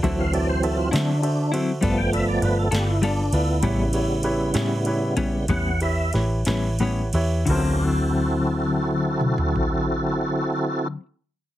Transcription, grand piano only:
\new Staff \with { instrumentName = "Grand piano" } { \time 12/8 \key d \mixolydian \tempo 4. = 63 <fis' a' c'' e''>8 <fis' a' c'' e''>8 <fis' a' c'' e''>8 <fis' a' c'' e''>8 <fis' a' c'' e''>8 <fis' a' c'' e''>8 <f' a' b' d''>8 <f' a' b' d''>8 <f' a' b' d''>8 <f' a' b' d''>8 <f' a' b' d''>8 <f' a' b' d''>8 | <e' g' b' cis''>8 <e' g' b' cis''>8 <e' g' b' cis''>8 <e' g' b' cis''>8 <e' g' b' cis''>8 <e' g' b' cis''>8 <e' g' b' cis''>8 <e' g' b' cis''>8 <e' g' b' cis''>8 <e' g' b' cis''>8 <e' g' b' cis'' fis''>8 <e' g' b' cis'' e''>8 | <e' fis' a' c''>1. | }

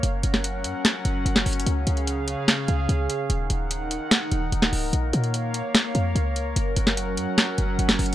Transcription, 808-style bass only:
\new Staff \with { instrumentName = "808-style bass" } { \clef bass \time 4/4 \key ges \lydian \tempo 4 = 147 ges,,8 ges,,4 ges,16 r8. ges,,8 ges,,8 ges,,8 | des,8 des,4~ des,16 r8. des,8 des,8 r8 | ees,,8 ees,,4~ ees,,16 r8. ees,,8 ees,,8 des,,8 | bes,,8 bes,4~ bes,16 r8. f,8 des,4 |
ges,,8 ges,,4 ges,16 r8. ges,,8 ges,,8 ges,,8 | }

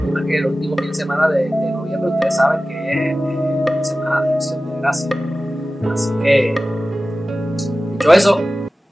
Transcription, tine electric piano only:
\new Staff \with { instrumentName = "Tine electric piano" } { \time 4/4 \key fis \dorian \tempo 4 = 83 <dis fis cis' gis' a'>1 | <cis cis' dis' e' b'>1 | <a, a cis' gis' b'>1 | }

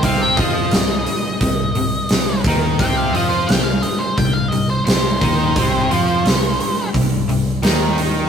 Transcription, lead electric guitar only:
\new Staff \with { instrumentName = "Lead electric guitar" } { \time 4/4 \key c \minor \tempo 4 = 87 f''16 g''16 ees''2. r8 | g''16 f''16 ees''16 c''16 g''16 f''16 ees''16 c''16 g''16 f''16 ees''16 c''16 c''4~ | c''2 r2 | }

